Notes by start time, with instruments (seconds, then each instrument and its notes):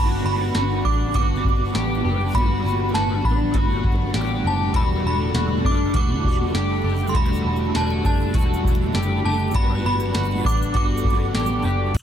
Already playing: picked electric bass G1, string machine D3 G3 B3 F#5, overdriven electric guitar G3 D4 F#4 B4, clean electric guitar F#4, synth bell B5
0.23 picked electric bass G1, overdriven electric guitar F#4 B4, synth bell B5
0.29 overdriven electric guitar D4
0.55 picked electric bass G1, clean electric guitar F#4, snare, closed hi-hat
0.85 picked electric bass A1, clean electric guitar D4, synth bell D6, kick
1.14 picked electric bass G1, overdriven electric guitar G3 D4 F#4, clean electric guitar F#4, synth bell D6, kick, closed hi-hat
1.18 overdriven electric guitar B4
1.44 picked electric bass G1, overdriven electric guitar F#4 B4, kick
1.50 overdriven electric guitar D4
1.75 picked electric bass A1, clean electric guitar G4, snare, closed hi-hat
2.05 picked electric bass F#1, clean electric guitar G4
2.33 picked electric bass G1, overdriven electric guitar G3 D4 F#4, clean electric guitar F#4, synth bell B5, kick, closed hi-hat
2.38 overdriven electric guitar B4
2.63 picked electric bass G1, overdriven electric guitar F#4 B4
2.69 overdriven electric guitar D4
2.94 picked electric bass G1, clean electric guitar F#4, synth bell A5, snare, closed hi-hat
3.25 picked electric bass A1, clean electric guitar D4, synth bell B5, kick
3.52 picked electric bass G1, overdriven electric guitar G3 D4, clean electric guitar F#4, kick, closed hi-hat
3.58 overdriven electric guitar F#4 B4
3.84 picked electric bass G1, kick
4.14 picked electric bass A1, clean electric guitar G4, snare, closed hi-hat
4.45 picked electric bass F#1, clean electric guitar G4, synth bell A5
4.73 picked electric bass E1, overdriven electric guitar E3 G3 D4 E4, string machine A3, clean electric guitar F#4, synth bell B5, kick, closed hi-hat
4.77 overdriven electric guitar A4
5.03 picked electric bass E1, overdriven electric guitar E4 A4, synth bell B5
5.09 overdriven electric guitar D4
5.34 picked electric bass E1, clean electric guitar F#4, snare, closed hi-hat
5.65 picked electric bass F#1, clean electric guitar D4, synth bell D6, kick
5.93 picked electric bass E1, overdriven electric guitar E3 G3 D4 E4, clean electric guitar F#4, synth bell D6, kick, closed hi-hat
5.97 overdriven electric guitar A4
6.24 picked electric bass E1, overdriven electric guitar E4 A4, kick
6.29 overdriven electric guitar D4
6.54 picked electric bass F#1, clean electric guitar G4, snare, closed hi-hat
6.84 picked electric bass F#1, clean electric guitar G4
7.09 synth bell C6
7.14 picked electric bass E1, overdriven electric guitar E3 G3 D4 E4, clean electric guitar F#4, synth bell B5, kick, closed hi-hat
7.18 overdriven electric guitar A4
7.43 picked electric bass E1, overdriven electric guitar E4 A4
7.49 overdriven electric guitar D4
7.75 picked electric bass E1, clean electric guitar F#4, synth bell A5, snare, closed hi-hat
8.05 picked electric bass F#1, clean electric guitar D4, synth bell A5, kick
8.34 picked electric bass E1, overdriven electric guitar E3 G3 D4 E4, clean electric guitar F#4, kick, closed hi-hat
8.38 overdriven electric guitar A4
8.63 picked electric bass E1, overdriven electric guitar E4 A4, kick
8.69 overdriven electric guitar D4
8.94 picked electric bass F#1, clean electric guitar G4, snare, closed hi-hat
9.25 picked electric bass F#1, clean electric guitar G4, synth bell A5
9.54 picked electric bass G1, overdriven electric guitar G3 D4 F#4, string machine B3, clean electric guitar F#4, synth bell B5, kick, closed hi-hat
9.58 overdriven electric guitar B4
9.80 vibraphone B4, overdriven electric guitar B4
9.85 picked electric bass G1, overdriven electric guitar F#4, synth bell B5
9.90 overdriven electric guitar D4
10.15 picked electric bass G1, clean electric guitar F#4, snare, closed hi-hat
10.45 picked electric bass A1, clean electric guitar D4, synth bell D6, kick
10.74 picked electric bass G1, overdriven electric guitar G3 D4 F#4, clean electric guitar F#4, synth bell D6, kick, closed hi-hat
10.78 overdriven electric guitar B4
10.94 vibraphone A4
11.04 picked electric bass G1, overdriven electric guitar F#4 B4, kick
11.10 overdriven electric guitar D4
11.35 picked electric bass A1, clean electric guitar G4, snare, closed hi-hat
11.65 picked electric bass F#1, clean electric guitar G4
11.69 vibraphone D5